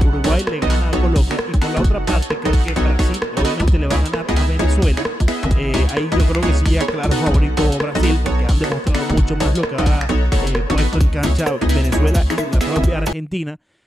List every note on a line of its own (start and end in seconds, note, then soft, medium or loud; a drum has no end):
0.00 0.22 B1 loud
0.00 0.22 B3 loud
0.00 0.22 D#4 medium
0.00 0.22 F#4 medium
0.00 0.22 A4 medium
0.00 0.22 F#5 loud
0.00 kick loud
0.00 closed hi-hat medium
0.24 0.36 B1 loud
0.24 0.33 B3 medium
0.24 0.33 D#4 medium
0.24 0.33 F#4 medium
0.24 0.33 A4 medium
0.24 0.33 C#5 loud
0.24 open hi-hat loud
0.39 closed hi-hat medium
0.47 cross-stick loud
0.62 0.90 B1 medium
0.62 0.69 B3 medium
0.62 0.69 D#4 medium
0.62 0.69 F#4 medium
0.62 0.69 A4 medium
0.62 0.69 D#5 medium
0.62 closed hi-hat soft
0.70 0.79 B3 medium
0.70 0.79 D#4 medium
0.70 0.79 F#4 medium
0.70 0.79 A4 medium
0.70 0.79 F#5 loud
0.70 open hi-hat loud
0.93 1.13 B1 loud
0.93 1.07 B3 medium
0.93 1.07 D#4 medium
0.93 1.07 F#4 medium
0.93 1.07 A4 medium
0.93 1.07 C#5 loud
0.93 closed hi-hat medium
1.16 1.28 B1 medium
1.16 kick loud
1.16 open hi-hat loud
1.31 1.35 B3 medium
1.31 1.35 D#4 medium
1.31 1.35 F#4 medium
1.31 1.35 A4 medium
1.31 1.35 C#5 loud
1.31 finger snap medium
1.31 open hi-hat medium
1.39 cross-stick loud
1.54 1.60 B1 medium
1.54 kick medium
1.54 closed hi-hat medium
1.62 2.06 B3 loud
1.62 2.06 D#4 medium
1.62 2.06 F#4 medium
1.62 2.05 A4 medium
1.62 2.05 F#5 loud
1.62 finger snap medium
1.62 open hi-hat loud
1.76 2.05 F#1 loud
1.76 closed hi-hat soft
1.84 kick loud
1.84 closed hi-hat medium
2.07 2.20 B1 loud
2.07 2.16 B3 medium
2.07 2.16 D#4 medium
2.07 2.16 F#4 medium
2.07 2.16 A4 medium
2.07 2.16 C#5 loud
2.07 open hi-hat loud
2.22 closed hi-hat medium
2.30 cross-stick loud
2.45 2.74 B1 medium
2.45 2.52 B3 medium
2.45 2.52 D#4 medium
2.45 2.52 F#4 medium
2.45 2.52 A4 medium
2.45 2.52 D#5 medium
2.45 closed hi-hat soft
2.53 2.62 B3 medium
2.53 2.62 D#4 medium
2.53 2.62 F#4 medium
2.53 2.62 A4 medium
2.53 2.62 F#5 loud
2.53 kick loud
2.53 open hi-hat loud
2.68 finger snap medium
2.76 2.96 B1 loud
2.76 2.90 B3 medium
2.76 2.90 D#4 medium
2.76 2.90 F#4 medium
2.76 2.90 A4 medium
2.76 2.90 C#5 loud
2.76 closed hi-hat medium
2.99 3.11 B1 medium
2.99 3.13 B3 loud
2.99 3.13 D#4 medium
2.99 3.13 F#4 medium
2.99 3.13 A4 medium
2.99 3.13 C#5 loud
2.99 finger snap soft
2.99 kick medium
2.99 open hi-hat loud
3.14 closed hi-hat medium
3.22 cross-stick loud
3.37 3.43 B1 medium
3.37 3.41 B3 medium
3.37 3.41 D#4 medium
3.37 3.41 F#4 medium
3.37 3.41 A4 medium
3.37 3.41 C#5 loud
3.37 closed hi-hat medium
3.45 3.53 B3 medium
3.45 3.53 D#4 medium
3.45 3.53 F#4 medium
3.45 3.53 A4 medium
3.45 3.53 B4 loud
3.45 open hi-hat loud
3.60 3.88 C#2 loud
3.60 closed hi-hat soft
3.68 kick loud
3.68 closed hi-hat medium
3.90 4.03 C#2 loud
3.90 3.99 B3 medium
3.90 3.99 D#4 medium
3.90 3.99 E4 medium
3.90 3.99 G#4 medium
3.90 3.99 C#5 loud
3.90 open hi-hat loud
4.06 closed hi-hat medium
4.13 cross-stick loud
4.29 4.57 C#2 medium
4.29 4.35 B3 medium
4.29 4.35 D#4 medium
4.29 4.35 E4 medium
4.29 4.35 G#4 medium
4.29 4.35 D#5 medium
4.29 closed hi-hat soft
4.36 4.45 B3 medium
4.36 4.45 D#4 medium
4.36 4.45 E4 medium
4.36 4.45 G#4 medium
4.36 4.45 E5 loud
4.36 open hi-hat loud
4.59 4.79 C#2 loud
4.59 4.73 B3 medium
4.59 4.73 D#4 medium
4.59 4.73 E4 medium
4.59 4.73 G#4 medium
4.59 4.73 C#5 loud
4.59 closed hi-hat medium
4.82 4.94 C#2 medium
4.82 kick loud
4.82 open hi-hat loud
4.97 5.02 B3 medium
4.97 5.02 D#4 medium
4.97 5.02 E4 medium
4.97 5.02 G#4 medium
4.97 5.02 C#5 medium
4.97 finger snap medium
4.97 open hi-hat medium
5.05 cross-stick loud
5.20 5.26 C#2 medium
5.20 kick medium
5.20 closed hi-hat medium
5.28 5.72 B3 loud
5.28 5.72 E4 medium
5.28 5.72 G#4 medium
5.28 5.72 D#5 medium
5.28 5.72 E5 loud
5.28 finger snap medium
5.28 open hi-hat loud
5.43 5.71 G#1 loud
5.43 closed hi-hat soft
5.51 kick loud
5.51 closed hi-hat medium
5.74 5.86 C#2 loud
5.74 5.83 B3 medium
5.74 5.83 D#4 medium
5.74 5.83 E4 medium
5.74 5.83 G#4 medium
5.74 5.83 C#5 loud
5.74 open hi-hat loud
5.89 closed hi-hat medium
5.97 cross-stick loud
6.12 6.40 C#2 medium
6.12 6.18 B3 medium
6.12 6.18 D#4 medium
6.12 6.18 E4 medium
6.12 6.18 G#4 medium
6.12 6.18 D#5 medium
6.12 closed hi-hat soft
6.20 6.28 B3 medium
6.20 6.28 D#4 medium
6.20 6.28 E4 medium
6.20 6.28 G#4 medium
6.20 6.28 E5 loud
6.20 kick loud
6.20 open hi-hat loud
6.35 finger snap medium
6.42 6.62 C#2 loud
6.42 6.56 B3 loud
6.42 6.56 D#4 medium
6.42 6.56 E4 medium
6.42 6.56 G#4 medium
6.42 6.56 C#5 loud
6.42 closed hi-hat medium
6.66 6.78 C#2 medium
6.66 finger snap soft
6.66 kick medium
6.66 open hi-hat loud
6.80 6.85 B3 medium
6.80 6.85 D#4 medium
6.80 6.85 E4 medium
6.80 6.85 G#4 medium
6.80 6.85 C#5 loud
6.80 closed hi-hat medium
6.88 cross-stick loud
7.03 7.10 C#2 medium
7.03 closed hi-hat medium
7.11 7.55 B3 loud
7.11 7.55 D#4 medium
7.11 7.55 F#4 medium
7.11 7.55 A4 medium
7.11 7.55 F#5 loud
7.11 open hi-hat loud
7.26 7.55 B1 loud
7.26 closed hi-hat soft
7.34 kick loud
7.34 closed hi-hat medium
7.57 7.69 B1 loud
7.57 7.66 B3 medium
7.57 7.66 D#4 medium
7.57 7.66 F#4 medium
7.57 7.66 A4 medium
7.57 7.66 C#5 loud
7.57 open hi-hat loud
7.72 closed hi-hat medium
7.80 cross-stick loud
7.95 8.23 B1 medium
7.95 8.02 B3 medium
7.95 8.02 D#4 medium
7.95 8.02 F#4 medium
7.95 8.02 A4 medium
7.95 8.02 D#5 medium
7.95 closed hi-hat soft
8.03 8.12 B3 medium
8.03 8.12 D#4 medium
8.03 8.12 F#4 medium
8.03 8.12 A4 medium
8.03 8.12 F#5 loud
8.03 open hi-hat loud
8.26 8.46 B1 loud
8.26 8.40 B3 medium
8.26 8.40 D#4 medium
8.26 8.40 F#4 medium
8.26 8.40 A4 medium
8.26 8.40 C#5 loud
8.26 closed hi-hat medium
8.49 8.61 B1 medium
8.49 kick loud
8.49 open hi-hat loud
8.64 8.68 B3 medium
8.64 8.68 D#4 medium
8.64 8.68 F#4 medium
8.64 8.68 A4 medium
8.64 8.68 C#5 loud
8.64 finger snap medium
8.64 open hi-hat medium
8.72 cross-stick loud
8.87 8.93 B1 medium
8.87 kick medium
8.87 closed hi-hat medium
8.94 9.38 B3 loud
8.94 9.38 D#4 medium
8.94 9.38 F#4 medium
8.94 9.38 A4 medium
8.94 9.38 F#5 loud
8.94 finger snap medium
8.94 open hi-hat loud
9.10 9.38 F#1 loud
9.10 closed hi-hat soft
9.17 kick loud
9.17 closed hi-hat medium
9.40 9.52 B1 loud
9.40 9.49 B3 medium
9.40 9.49 D#4 medium
9.40 9.49 F#4 medium
9.40 9.49 A4 medium
9.40 9.49 C#5 loud
9.40 open hi-hat loud
9.55 closed hi-hat medium
9.63 cross-stick loud
9.78 10.06 B1 medium
9.78 9.85 B3 medium
9.78 9.85 D#4 medium
9.78 9.85 F#4 medium
9.78 9.85 A4 medium
9.78 9.85 D#5 medium
9.78 closed hi-hat soft
9.86 9.95 B3 medium
9.86 9.95 D#4 medium
9.86 9.95 F#4 medium
9.86 9.95 A4 medium
9.86 9.95 F#5 loud
9.86 kick loud
9.86 open hi-hat loud
10.01 finger snap medium
10.09 10.29 B1 loud
10.09 10.23 B3 loud
10.09 10.23 D#4 medium
10.09 10.23 F#4 medium
10.09 10.23 A4 medium
10.09 10.23 C#5 loud
10.09 closed hi-hat medium
10.32 10.65 F#1 medium
10.32 10.46 B3 loud
10.32 10.46 D#4 medium
10.32 10.46 F#4 medium
10.32 10.46 A4 medium
10.32 10.46 C#5 loud
10.32 finger snap soft
10.32 kick medium
10.32 open hi-hat loud
10.47 closed hi-hat medium
10.55 cross-stick loud
10.70 10.87 A1 loud
10.70 10.74 B3 medium
10.70 10.74 D#4 medium
10.70 10.74 F#4 medium
10.70 10.74 A4 medium
10.70 10.74 C#5 loud
10.70 closed hi-hat medium
10.78 10.86 B3 medium
10.78 10.86 D#4 medium
10.78 10.86 F#4 medium
10.78 10.86 A4 medium
10.78 10.86 B4 loud
10.78 open hi-hat loud
10.93 11.21 C#2 medium
10.93 closed hi-hat soft
11.01 kick loud
11.01 closed hi-hat medium
11.01 cabasa soft
11.23 11.36 C#2 loud
11.23 11.32 B3 medium
11.23 11.32 D#4 medium
11.23 11.32 E4 medium
11.23 11.32 G#4 medium
11.23 11.32 C#5 loud
11.23 open hi-hat loud
11.23 cabasa medium
11.38 closed hi-hat medium
11.38 cabasa soft
11.46 11.92 C#5 medium
11.46 cross-stick loud
11.46 cabasa medium
11.61 11.90 C#2 loud
11.61 11.68 B3 medium
11.61 11.68 D#4 medium
11.61 11.68 E4 medium
11.61 11.68 G#4 medium
11.61 11.68 D#5 medium
11.61 closed hi-hat soft
11.69 11.78 B3 medium
11.69 11.78 D#4 medium
11.69 11.78 E4 medium
11.69 11.78 G#4 medium
11.69 11.78 E5 loud
11.69 open hi-hat loud
11.69 cabasa medium
11.84 cabasa soft
11.92 12.12 C#2 loud
11.92 12.06 B3 loud
11.92 12.06 D#4 medium
11.92 12.06 E4 medium
11.92 12.06 G#4 medium
11.92 12.06 C#5 loud
11.92 closed hi-hat medium
11.92 cabasa medium
12.07 cabasa soft
12.15 12.27 C#2 loud
12.15 kick loud
12.15 open hi-hat loud
12.15 cabasa loud
12.30 12.35 B3 medium
12.30 12.35 D#4 medium
12.30 12.35 E4 medium
12.30 12.35 G#4 medium
12.30 12.35 C#5 loud
12.30 finger snap medium
12.30 open hi-hat medium
12.30 cabasa soft
12.38 12.56 E5 medium
12.38 cross-stick loud
12.38 cabasa soft
12.53 12.59 C#2 medium
12.53 kick medium
12.53 closed hi-hat medium
12.53 cabasa soft
12.61 13.05 B3 loud
12.61 13.05 E4 medium
12.61 13.05 G#4 medium
12.61 13.05 D#5 medium
12.61 13.05 E5 loud
12.61 finger snap medium
12.61 open hi-hat loud
12.61 cabasa medium
12.76 13.04 G#1 loud
12.76 closed hi-hat soft
12.76 cabasa soft
12.84 kick loud
12.84 closed hi-hat medium
12.84 cabasa medium
13.06 13.13 C#2 loud
13.06 13.13 B3 medium
13.06 13.13 D#4 medium
13.06 13.13 E4 medium
13.06 13.13 G#4 medium
13.06 13.13 C#5 loud
13.06 13.13 G#5 medium
13.06 open hi-hat loud
13.06 cabasa medium